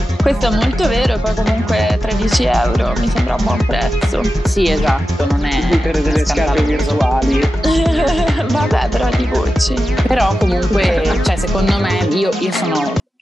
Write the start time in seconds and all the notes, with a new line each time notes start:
Already playing: F3
0.09 F2 F3, closed hi-hat, cabasa
0.20 G3 D#4, kick, closed hi-hat, ride, cabasa
0.30 F1 F3 G#3, cross-stick, closed hi-hat
0.41 F1 D#3 F3, open hi-hat, ride, cabasa
0.52 F1 D#3 D#4, closed hi-hat, cabasa
0.62 F3, kick, clap, closed hi-hat, ride, cabasa
0.73 F1 F3, cross-stick, closed hi-hat
0.84 F1 G3 C4, open hi-hat, ride, cabasa
0.94 F1 F3 G#3, closed hi-hat, cabasa
1.04 D#3 F3, kick, cross-stick, closed hi-hat, ride, cabasa
1.15 D#1 D#3 C4, closed hi-hat
1.26 D#1 F3, open hi-hat, ride, cabasa
1.37 D#1 F3, closed hi-hat, cabasa
1.47 G3, kick, cross-stick, clap, closed hi-hat, ride, cabasa
1.58 F2 F3 G#3, closed hi-hat
1.68 F2 D#3 F3, open hi-hat, ride, cabasa
1.79 F2 D#3 G#3, cross-stick, closed hi-hat, cabasa
1.90 F3, kick, closed hi-hat, ride, cabasa
2.01 F1 F3, closed hi-hat
2.11 F1 G3, open hi-hat, ride, cabasa
2.22 F1 F3 G#3, cross-stick, closed hi-hat, cabasa
2.32 D#3 C4, kick, clap, closed hi-hat, ride, cabasa
2.43 G#1 D#3 F3, closed hi-hat
2.54 G#1 F3, cross-stick, open hi-hat, ride, cabasa
2.64 G#1 F3, closed hi-hat, cabasa
2.74 G3 F4, kick, closed hi-hat, ride, cabasa
2.86 F1 F3 G#3, closed hi-hat
2.96 F1 D#3 F3, cross-stick, open hi-hat, ride, cabasa
3.07 F1 D#3 F3, closed hi-hat, cabasa
3.18 F3, kick, clap, closed hi-hat, ride, cabasa
3.28 F1 F3, cross-stick, closed hi-hat
3.39 F1 F3 G3, open hi-hat, ride, cabasa
3.49 F2 F3 G#3, closed hi-hat, cabasa
3.59 D#3 G#4, kick, closed hi-hat, ride, cabasa
3.71 F1 D#3 F3, cross-stick, closed hi-hat
3.81 F1 F3, open hi-hat, ride, cabasa
3.91 F1 G#4, closed hi-hat, cabasa
4.03 F3 G3, kick, cross-stick, clap, closed hi-hat, ride, cabasa
4.13 F1 F3 G#3, closed hi-hat
4.24 F1 D#3 G4, open hi-hat, ride, cabasa
4.35 F1 D#3 F3, closed hi-hat, cabasa
4.45 F3, kick, cross-stick, closed hi-hat, ride, cabasa
4.56 D#1 F4, closed hi-hat
4.66 D#1 F3 G3, open hi-hat, ride, cabasa
4.77 D#1 F3 G#3, cross-stick, closed hi-hat, cabasa
4.88 D#3, kick, clap, closed hi-hat, ride, cabasa
4.98 F2 D#3 F3, closed hi-hat
5.08 F2 F3, open hi-hat, ride, cabasa
5.20 F2 C4, cross-stick, closed hi-hat, cabasa
5.30 F3 G3, kick, closed hi-hat, ride, cabasa
5.41 F1 F3 G#3, closed hi-hat
5.52 F1 A#3, cross-stick, open hi-hat, ride, cabasa
5.61 F1 F3, closed hi-hat, cabasa
5.73 F3 A#3, kick, clap, closed hi-hat, ride, cabasa
5.84 G#1 F3, closed hi-hat
5.94 G#1 F3, cross-stick, open hi-hat, ride, cabasa
6.05 G#1 F3 F4, closed hi-hat, cabasa
6.15 G3 D#4, kick, closed hi-hat, ride, cabasa
6.26 G#1 G3 G#3, closed hi-hat
6.37 G#1 G#3, cross-stick, open hi-hat, ride, cabasa
6.47 G#1 G#3, closed hi-hat, cabasa
6.58 A#3, kick, clap, closed hi-hat, ride, cabasa
6.69 G#1 G#3 C4, closed hi-hat
6.79 G#1 G3 G#3, cross-stick, open hi-hat, ride, cabasa
6.90 G#2 G3 G#3, cabasa
7.00 G#3 G4, kick, closed hi-hat, ride, cabasa
7.11 G#1 G#3, cross-stick, closed hi-hat
7.22 G#1 G#3 A#3, open hi-hat, ride, cabasa
7.32 G#1 C4 G4, closed hi-hat, cabasa
7.43 G3 G#3, kick, clap, closed hi-hat, ride, cabasa
7.54 G#1 G3 G#3, cross-stick, closed hi-hat
7.64 G#1 G#3 F4, open hi-hat, ride, cabasa
7.75 G#1 G#3, closed hi-hat, cabasa
7.85 G#3 A#3, kick, cross-stick, closed hi-hat, ride, cabasa
7.96 D#1 C4 D#4, closed hi-hat
8.07 D#1 G3 G#3, open hi-hat, ride, cabasa
8.18 D#1 G3 G#3, closed hi-hat, cabasa
8.28 G#3, kick, cross-stick, clap, closed hi-hat, ride, cabasa
8.39 G#2 G#3, closed hi-hat
8.49 G#2 G#3 A#3, open hi-hat, ride, cabasa
8.60 G#2 C4, cross-stick, closed hi-hat, cabasa
8.71 G3 G#3, kick, closed hi-hat, ride, cabasa
8.81 G#1 G3 G#3, closed hi-hat
8.92 G#1 G#3 A#3, open hi-hat, ride, cabasa
9.03 G#1 G#3, cross-stick, closed hi-hat, cabasa
9.13 A#3 D#4, kick, clap, closed hi-hat, ride, cabasa
9.24 C2 G#3 C4, closed hi-hat
9.35 C2 G3, cross-stick, open hi-hat, ride, cabasa
9.45 C2 G3 G#3, closed hi-hat, cabasa
9.56 G#3 D#4, kick, closed hi-hat, ride, cabasa
9.67 G#1 G#3, closed hi-hat
9.77 G#1 G#3 A#3, cross-stick, open hi-hat, ride, cabasa
9.87 G#1 G#3 C4, closed hi-hat, cabasa
9.98 G3, kick, clap, closed hi-hat, ride, cabasa
10.09 G#1 G3 G#3, cross-stick, closed hi-hat
10.20 G#1 G#3, open hi-hat, ride, cabasa
10.30 G#2 G#3, closed hi-hat, cabasa
10.41 A#3 G4, kick, closed hi-hat, ride, cabasa
10.52 G#1 G#3 C4, cross-stick, closed hi-hat
10.62 G#1 G3 G#3, open hi-hat, ride, cabasa
10.73 G#1 G3 G4, closed hi-hat, cabasa
10.83 G#3, kick, cross-stick, clap, closed hi-hat, ride, cabasa
10.94 G#1 G#3, closed hi-hat
11.05 G#1 A#3 F4, open hi-hat, ride, cabasa
11.15 G#1 G#3 C4, closed hi-hat, cabasa
11.26 G3 G#3, kick, cross-stick, closed hi-hat, ride, cabasa
11.37 D#1 G3 D#4, closed hi-hat
11.47 D#1 G#3, open hi-hat, ride, cabasa
11.58 D#1 G#3, cross-stick, closed hi-hat, cabasa
11.68 A#3, kick, clap, closed hi-hat, ride, cabasa
11.79 G#2 G#3 C4, closed hi-hat
11.90 G#2 G3 G#3, open hi-hat, ride, cabasa
12.01 G#2 G3 C4, cross-stick, closed hi-hat, cabasa
12.11 G#3, closed hi-hat, ride, cabasa
12.22 G#3, closed hi-hat
12.32 G#3 A#3, cross-stick, open hi-hat, ride, cabasa
12.43 G#3, closed hi-hat, cabasa
12.54 G#3 A#3, clap, closed hi-hat, ride, cabasa
12.64 G#3 C4, clap, closed hi-hat
12.75 D#4, cross-stick, open hi-hat, ride, cabasa
12.85 G#3, closed hi-hat, cabasa
12.96 F3 C4, kick, closed hi-hat, crash, cabasa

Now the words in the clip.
Questo è molto vero, e poi comunque 13 euro mi sembra un buon prezzo. Sì, esatto, non è. Per delle scarpe virtuali. Vabbè, però di Gucci. Però comunque, cioè, secondo me, io, io sono.